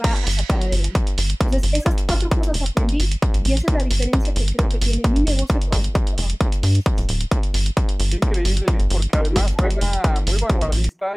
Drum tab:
CC |x---------------|----------------|----------------|----------------|
HH |xxoxxxoxxxoxxxox|xxoxxxoxxxoxxxox|xxoxxxoxxxoxxxox|xxoxxxoxxxoxxxox|
BD |o---o---o---o---|o-o-o---o---o---|o---o---o---o---|o-o-o---o---o---|

CC |----------------|----------------|
HH |xxoxxxoxxxoxxxox|xxoxxxoxxxoxxxox|
BD |o---o---o---o---|o-o-o---o---o---|